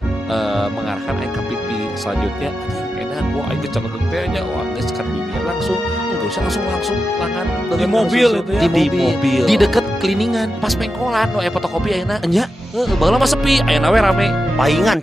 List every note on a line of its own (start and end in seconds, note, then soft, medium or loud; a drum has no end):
0.00 0.11 F#1 medium
0.00 0.09 F#2 medium
0.00 0.20 F#3 medium
0.00 1.08 A#3 medium
0.00 0.20 A#3 medium
0.00 4.10 A#3 medium
0.00 1.06 C#4 medium
0.00 4.10 F#4 medium
0.00 0.20 A#4 medium
0.00 4.10 A#4 medium
0.00 1.06 C#5 medium
0.00 1.09 C#5 medium
0.00 4.10 C#5 medium
0.00 taiko medium
0.27 0.37 F#1 medium
0.27 0.35 F#2 medium
0.54 0.63 F#1 medium
0.54 0.62 F#2 medium
0.54 taiko low-mid medium
0.81 0.91 F#1 medium
0.81 0.89 F#2 medium
1.08 1.18 F#1 medium
1.08 1.16 F#2 medium
1.08 1.28 F#3 medium
1.08 1.27 A#3 medium
1.08 1.62 D#4 medium
1.08 2.14 G#4 loud
1.08 1.27 A#4 medium
1.08 2.12 G#5 medium
1.08 2.15 G#5 medium
1.08 taiko medium
1.35 1.44 F#1 medium
1.35 1.43 F#2 medium
1.35 taiko low-mid medium
1.61 1.71 F#1 medium
1.61 1.69 F#2 medium
1.61 1.88 C#4 medium
1.87 1.97 F#1 medium
1.87 1.95 F#2 medium
1.87 2.15 C4 medium
2.14 2.24 F#1 medium
2.14 2.22 F#2 medium
2.14 2.33 F#3 medium
2.14 2.33 A#3 medium
2.14 2.68 A#3 medium
2.14 3.21 F#4 loud
2.14 2.33 A#4 medium
2.14 3.18 F#5 medium
2.14 3.20 F#5 medium
2.14 taiko medium
2.40 2.49 F#1 medium
2.40 2.48 F#2 medium
2.67 2.76 F#1 medium
2.67 2.75 F#2 medium
2.67 3.21 C#4 medium
2.67 taiko low-mid medium
2.93 3.02 F#1 medium
2.93 3.01 F#2 medium
3.20 3.28 F#1 medium
3.20 3.28 F#2 medium
3.20 3.39 F#3 medium
3.20 3.47 A#3 medium
3.20 3.40 A#3 medium
3.20 3.84 C#4 loud
3.20 3.39 A#4 medium
3.20 4.00 C#5 medium
3.20 taiko medium
3.46 3.55 F#1 medium
3.46 3.54 F#2 medium
3.46 3.74 G#3 medium
3.46 taiko mid medium
3.73 3.82 F#1 medium
3.73 3.81 F#2 medium
3.73 4.27 A#3 medium
3.73 taiko low-mid medium
3.99 4.08 F#1 medium
3.99 4.08 F#2 medium
3.99 4.27 G#4 loud
3.99 4.25 G#5 medium
3.99 4.27 G#5 medium
3.99 taiko low medium
4.25 4.35 D#2 medium
4.25 4.45 F#3 medium
4.25 4.54 F#3 medium
4.25 10.64 A#3 medium
4.25 4.46 A#3 medium
4.25 5.33 F#4 loud
4.25 10.64 F#4 medium
4.25 4.45 A#4 medium
4.25 10.64 A#4 medium
4.25 8.53 D#5 medium
4.25 5.30 F#5 medium
4.25 5.31 F#5 medium
4.25 taiko loud
4.53 4.61 D#2 medium
4.53 4.79 A#3 medium
4.79 4.87 D#2 medium
4.79 4.88 D#2 medium
4.79 5.06 A#3 medium
4.79 taiko low-mid medium
5.06 5.14 D#2 medium
5.06 5.33 G#3 medium
5.33 5.41 D#2 medium
5.33 5.42 D#2 medium
5.33 5.60 F#3 medium
5.33 5.52 F#3 medium
5.33 5.52 A#3 medium
5.33 5.52 A#4 medium
5.33 6.39 A#4 loud
5.33 6.37 A#5 loud
5.33 6.40 A#5 loud
5.33 taiko medium
5.60 5.68 D#2 medium
5.60 5.87 G#3 medium
5.60 taiko low-mid medium
5.86 5.94 D#2 medium
5.86 6.12 A#3 medium
6.13 6.21 D#2 medium
6.13 6.40 C#4 medium
6.39 6.47 D#2 medium
6.39 6.48 D#2 medium
6.39 6.58 F#3 medium
6.39 6.58 A#3 medium
6.39 6.93 C4 medium
6.39 7.44 G#4 loud
6.39 6.58 A#4 medium
6.39 7.46 G#5 loud
6.39 7.44 G#5 loud
6.39 taiko loud
6.66 6.74 D#2 medium
6.66 6.75 D#2 medium
6.93 7.01 D#2 medium
6.93 7.02 D#2 medium
6.93 7.46 A#3 medium
6.93 taiko low-mid medium
7.19 7.27 D#2 medium
7.19 7.28 D#2 medium
7.46 7.54 D#2 medium
7.46 7.55 D#2 medium
7.46 7.65 F#3 medium
7.46 7.73 G#3 medium
7.46 7.65 A#3 medium
7.46 7.99 F#4 loud
7.46 7.64 A#4 medium
7.46 7.98 F#5 medium
7.46 taiko medium
7.73 7.81 D#2 medium
7.73 8.00 F#3 medium
7.73 taiko low-mid medium
7.98 8.06 D#2 medium
7.98 8.07 D#2 medium
7.98 8.26 A#3 medium
7.98 8.26 F#4 loud
7.98 8.25 F#5 medium
7.98 8.26 F#5 medium
8.25 8.33 D#2 medium
8.25 8.52 G#3 medium
8.52 8.60 F#1 medium
8.52 8.60 F#2 medium
8.52 8.71 F#3 medium
8.52 9.06 F#3 medium
8.52 8.71 A#3 medium
8.52 9.56 C#4 loud
8.52 8.72 A#4 medium
8.52 9.55 C#5 loud
8.52 9.56 C#5 medium
8.52 10.68 C#5 medium
8.52 taiko loud
8.79 8.87 F#1 medium
8.79 8.87 F#2 medium
9.05 9.13 F#1 medium
9.05 9.14 F#2 medium
9.05 9.60 A#3 medium
9.05 taiko low-mid medium
9.32 9.40 F#1 medium
9.32 9.41 F#2 medium
9.58 9.67 F#1 medium
9.58 9.68 F#2 medium
9.58 9.79 F#3 medium
9.58 9.78 A#3 medium
9.58 9.87 D#4 medium
9.58 10.13 G#4 loud
9.58 9.78 A#4 medium
9.58 10.12 G#5 medium
9.58 10.14 G#5 loud
9.58 taiko medium
9.87 9.95 F#1 medium
9.87 9.95 F#2 medium
9.87 10.14 C#4 medium
9.87 taiko low-mid medium
10.13 10.22 F#1 medium
10.13 10.21 F#2 medium
10.13 10.67 A#3 medium
10.13 10.54 F#4 medium
10.13 10.54 F#5 medium
10.41 10.50 F#1 medium
10.41 10.49 F#2 medium
10.54 10.69 C#4 medium
10.54 10.68 C#5 medium
10.67 10.77 F1 medium
10.67 10.76 F2 medium
10.67 10.87 D#3 medium
10.67 10.87 A3 medium
10.67 12.60 A3 medium
10.67 12.59 C4 medium
10.67 12.59 F4 medium
10.67 12.56 F4 medium
10.67 12.59 A4 medium
10.67 10.87 C5 medium
10.67 12.59 D#5 medium
10.67 12.59 F5 medium
10.67 taiko loud
10.67 reverse cymbal medium
10.96 11.04 F1 medium
10.96 11.04 F2 medium
11.23 11.32 F1 medium
11.23 11.31 F2 medium
11.23 taiko low-mid medium
11.51 11.59 F1 medium
11.51 11.59 F2 medium
11.78 11.86 F1 medium
11.78 11.86 F2 medium
11.78 11.97 D#3 medium
11.78 11.97 A3 medium
11.78 11.97 C5 medium
11.78 taiko medium
12.05 12.13 F1 medium
12.05 12.13 F2 medium
12.05 taiko low-mid medium
12.32 12.40 F1 medium
12.32 12.42 F2 soft
12.59 12.67 F1 soft
12.59 12.68 F2 medium
12.86 13.34 A#1 medium
12.86 13.34 A#2 medium
12.86 14.95 F3 medium
12.86 13.90 C#4 loud
12.86 14.95 C#4 medium
12.86 14.95 F4 medium
12.86 13.12 F4 medium
12.86 12.94 A#4 medium
12.86 14.95 A#4 medium
12.86 12.95 C#5 medium
12.86 13.90 C#5 loud
12.86 14.95 C#5 medium
12.86 12.94 F5 medium
12.86 concert bass drum medium
12.86 taiko loud
12.86 crash medium
12.86 impact medium
13.13 13.41 G#4 medium
13.13 13.21 A#4 medium
13.13 13.22 C#5 medium
13.13 13.22 F5 medium
13.40 13.88 A#1 medium
13.40 13.88 A#2 medium
13.40 13.48 A#4 medium
13.40 13.94 A#4 medium
13.40 13.48 C#5 medium
13.40 13.48 F5 medium
13.67 13.75 A#4 medium
13.67 13.75 C#5 medium
13.67 13.75 F5 medium
13.93 14.41 A#1 medium
13.93 14.41 A#2 medium
13.93 14.47 F4 loud
13.93 14.01 A#4 medium
13.93 14.01 C#5 medium
13.93 14.47 C#5 medium
13.93 14.47 F5 loud
13.93 14.02 F5 medium
13.93 taiko medium
14.20 14.28 A#4 medium
14.20 14.28 C#5 medium
14.20 14.28 F5 medium
14.20 taiko mid medium
14.46 14.94 A#1 medium
14.46 14.94 A#2 medium
14.46 14.95 D#4 loud
14.46 14.54 A#4 medium
14.46 14.73 C5 medium
14.46 14.55 C#5 medium
14.46 14.95 D#5 loud
14.46 14.55 F5 medium
14.46 taiko mid medium
14.73 14.82 A#4 medium
14.73 14.95 A#4 medium
14.73 14.82 C#5 medium
14.73 14.81 F5 medium